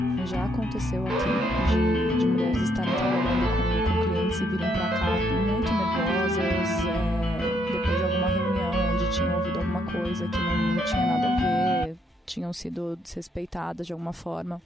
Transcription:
Already playing: upright bass E1, clean electric guitar E2 B2
0.17 clean electric guitar E2 B2
0.33 upright bass B1, clean electric guitar E2 C#3
0.62 clean electric guitar E2 C#3
0.77 upright bass B1, clean electric guitar E2 D3
1.06 clean electric guitar E2 D3
1.10 overdriven electric guitar B4 D5
1.21 upright bass D2, clean electric guitar E2 C#3
1.26 overdriven electric guitar B4 D5
1.40 overdriven electric guitar E4 C5
1.49 upright bass B1, clean electric guitar E2 C#3
1.55 overdriven electric guitar E4 C5
1.65 upright bass D2, clean electric guitar D3 A3
1.70 overdriven electric guitar A4
1.94 clean electric guitar D3 A3
2.09 upright bass A2, clean electric guitar D3 B3
2.38 clean electric guitar D3 B3
2.53 upright bass A2, clean electric guitar D3 C4
2.82 clean electric guitar D3 C4
2.87 overdriven electric guitar F#4 D5
2.98 upright bass C3, clean electric guitar D3 B3
3.02 overdriven electric guitar F#4 D5
3.15 overdriven electric guitar E4 C5
3.25 upright bass G1, clean electric guitar D3 B3
3.29 overdriven electric guitar E4 C5
3.41 upright bass A1, clean electric guitar A2 E3, overdriven electric guitar A4
3.70 clean electric guitar A2 E3
3.86 upright bass E2, clean electric guitar A2 F#3
4.15 clean electric guitar A2 F#3
4.29 upright bass E2, clean electric guitar A2 G3
4.58 clean electric guitar A2 G3
4.63 overdriven electric guitar E5
4.74 upright bass G2, clean electric guitar A2 F#3
4.92 overdriven electric guitar C5
5.01 upright bass E2, clean electric guitar A2 F#3
5.07 overdriven electric guitar A4
5.17 upright bass A1, clean electric guitar A2 E3
5.47 clean electric guitar A2 E3
5.62 upright bass E2, clean electric guitar A2 F#3, overdriven electric guitar E4
5.91 clean electric guitar A2 F#3
5.95 overdriven electric guitar C4
6.06 upright bass E2, clean electric guitar A2 G3, overdriven electric guitar G4
6.34 clean electric guitar A2 G3
6.40 overdriven electric guitar E4
6.50 upright bass G2, clean electric guitar A2 F#3
6.78 upright bass E2, clean electric guitar A2 F#3
6.94 upright bass A1, clean electric guitar A2 E3
7.22 clean electric guitar A2 E3
7.39 upright bass E2, clean electric guitar A2 F#3, overdriven electric guitar B4
7.67 clean electric guitar A2 F#3
7.83 upright bass E2, clean electric guitar A2 G3, overdriven electric guitar C#5
8.10 clean electric guitar A2 G3
8.27 upright bass G2, clean electric guitar A2 F#3
8.45 overdriven electric guitar B4
8.55 upright bass E2, clean electric guitar A2 F#3
8.72 upright bass A1, clean electric guitar A2 E3, overdriven electric guitar C#5
9.00 clean electric guitar A2 E3
9.16 upright bass E2, clean electric guitar A2 F#3
9.45 clean electric guitar A2 F#3
9.60 upright bass E2, clean electric guitar A2 G3
9.89 clean electric guitar A2 G3
10.05 upright bass G2, clean electric guitar A2 F#3
10.33 upright bass E2, clean electric guitar A2 F#3, overdriven electric guitar C5
10.49 upright bass D2, clean electric guitar D3 A3
10.78 clean electric guitar D3 A3, overdriven electric guitar D5
10.93 upright bass A2, clean electric guitar D3 B3, overdriven electric guitar F#5
11.23 clean electric guitar D3 B3
11.38 upright bass A2, clean electric guitar D3 C4, overdriven electric guitar F#5
11.66 clean electric guitar D3 C4
11.82 upright bass C3, clean electric guitar D3 B3

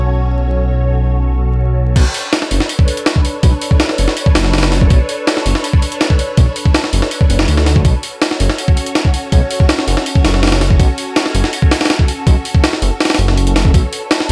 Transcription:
Already playing: detuned saw bass B1, string machine C#4 F#4 A4 C#5
1.96 detuned saw bass B1, string machine D4 A4 B4 C#5, kick, open hi-hat, crash
2.14 open hi-hat
2.33 snare, open hi-hat
2.42 snare
2.51 detuned saw bass F#1, open hi-hat
2.60 snare
2.69 open hi-hat
2.79 kick
2.88 open hi-hat
2.97 closed hi-hat
3.06 snare, open hi-hat
3.16 kick
3.25 open hi-hat
3.43 detuned saw bass B1, kick, open hi-hat
3.61 open hi-hat
3.71 kick
3.80 snare, open hi-hat
3.89 snare
3.98 detuned saw bass F#1, open hi-hat
4.08 snare
4.17 open hi-hat
4.26 kick
4.35 detuned saw bass F#1, snare, open hi-hat
4.44 snare
4.54 snare, open hi-hat
4.58 snare, open hi-hat
4.63 snare, open hi-hat
4.72 snare, open hi-hat
4.81 kick
4.90 detuned saw bass B1, kick, open hi-hat
5.09 open hi-hat
5.27 snare, open hi-hat
5.37 snare
5.46 detuned saw bass F#1, open hi-hat
5.55 snare
5.64 open hi-hat
5.73 kick
5.82 open hi-hat
5.92 closed hi-hat
6.01 snare, open hi-hat
6.10 kick
6.19 open hi-hat
6.37 detuned saw bass B1, kick, open hi-hat
6.56 open hi-hat
6.65 kick
6.74 snare, open hi-hat
6.84 snare
6.93 detuned saw bass F#1, open hi-hat
7.02 snare
7.11 open hi-hat
7.21 kick
7.30 detuned saw bass F#1, open hi-hat
7.39 snare
7.48 detuned saw bass D2, open hi-hat
7.57 snare
7.66 snare, open hi-hat
7.76 kick
7.85 detuned saw bass B1, string machine C#4 F#4 A4 C#5, kick, open hi-hat
8.03 open hi-hat
8.22 snare, open hi-hat
8.31 snare
8.40 detuned saw bass F#1, open hi-hat
8.49 snare
8.58 open hi-hat
8.68 kick
8.77 open hi-hat
8.86 closed hi-hat
8.95 snare, open hi-hat
9.05 kick
9.14 open hi-hat
9.32 detuned saw bass B1, kick, open hi-hat
9.51 open hi-hat
9.60 kick
9.69 snare, open hi-hat
9.79 snare
9.88 detuned saw bass F#1, open hi-hat
9.97 snare
10.06 open hi-hat
10.15 kick
10.24 detuned saw bass F#1, snare, open hi-hat
10.34 snare
10.43 snare, open hi-hat
10.47 snare, open hi-hat
10.52 snare, open hi-hat
10.61 snare, open hi-hat
10.70 kick
10.79 detuned saw bass B1, kick, open hi-hat
10.98 open hi-hat
11.16 snare, open hi-hat
11.26 snare
11.35 detuned saw bass F#1, open hi-hat
11.44 snare
11.53 open hi-hat
11.62 kick
11.71 snare, open hi-hat
11.81 snare, open hi-hat
11.85 snare, open hi-hat
11.90 snare, open hi-hat
11.99 kick
12.08 open hi-hat
12.27 detuned saw bass B1, kick, open hi-hat
12.45 open hi-hat
12.54 kick
12.64 snare, open hi-hat
12.73 snare
12.82 detuned saw bass F#1, open hi-hat
13.01 snare, open hi-hat
13.05 snare, open hi-hat
13.10 snare, open hi-hat
13.15 detuned saw bass F#1, snare, open hi-hat
13.19 open hi-hat
13.28 snare
13.38 open hi-hat
13.47 closed hi-hat
13.56 snare, open hi-hat
13.65 kick
13.74 detuned saw bass B1, string machine D4 B4 C#5, kick, open hi-hat
13.93 open hi-hat
14.11 snare, open hi-hat
14.20 snare

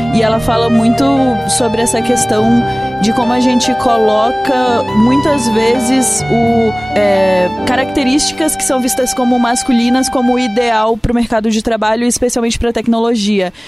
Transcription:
Already playing: grand piano D#2 A#2 A#3 G4 A#4 D#5, violin F5
0.10 grand piano A#3
0.32 grand piano A#2, violin D#5
0.54 grand piano G4
0.74 grand piano D#5, violin F5
0.97 grand piano A#4
1.17 grand piano D#5, violin G5
1.39 grand piano A#4
1.59 grand piano D#5, violin A5
1.79 grand piano G4
1.98 grand piano A#3, violin G5
2.21 grand piano A#2
2.37 grand piano C2, violin G5
2.61 grand piano G2
2.82 grand piano C4
3.02 grand piano G4
3.22 grand piano D#5, violin A5
3.44 grand piano C5
3.64 grand piano D#5, violin G5
3.84 grand piano C5
4.04 grand piano D#5
4.24 grand piano G4
4.45 grand piano C4, violin A5
4.66 grand piano G2
4.87 grand piano C2, violin B5
5.09 grand piano G2
5.32 grand piano A3, violin A5
5.53 grand piano G4
5.74 grand piano D#5, violin G5
5.97 grand piano A4
6.19 grand piano D2, violin F#5
6.42 grand piano A2
6.67 grand piano A3
6.90 grand piano D4
7.14 grand piano D5, violin A5
7.38 grand piano A4
7.58 grand piano G2 B3 D4
7.62 grand piano D5, violin G5

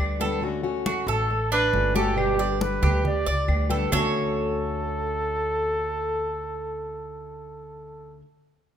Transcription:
Already playing: upright bass D2, steel-string acoustic guitar D3, cuban tres D5
0.00 steel-string acoustic guitar G3 B3 G4
0.20 steel-string acoustic guitar D3 G3 B3 G4, cuban tres A4, high conga
0.41 steel-string acoustic guitar D3 A3 C#4 F#4, high conga
0.63 steel-string acoustic guitar A3 C#4 F#4, high conga
0.86 cuban tres F#4, high conga, claves
1.07 upright bass A1, cuban tres A4, trumpet A4, high conga
1.30 muted steel-string acoustic guitar stroke, high conga
1.52 cuban tres D4, trumpet B4, high conga, claves
1.73 upright bass G1, steel-string acoustic guitar D3 A3 C#4 F#4, high conga
1.95 steel-string acoustic guitar A3 C#4 F#4, cuban tres G4, trumpet A4, high conga
2.15 steel-string acoustic guitar B2 D3 G3 B3 G4, trumpet G4, high conga, claves
2.37 steel-string acoustic guitar D3 G3 B3 G4, cuban tres D5, high conga
2.61 trumpet B4, high conga
2.82 upright bass D2, cuban tres G4, high conga, low conga, claves
3.04 trumpet D5, muted steel-string acoustic guitar stroke, high conga, low conga
3.26 upright bass C#2, cuban tres D5, high conga
3.47 upright bass D2, steel-string acoustic guitar D3 G3 B3 G4, high conga, claves
3.69 steel-string acoustic guitar D3 G3 B3 G4, cuban tres A4, high conga
3.91 upright bass D2, steel-string acoustic guitar D3 A3 C#4 F#4, cuban tres A4 C#5, trumpet A4, low conga, claves

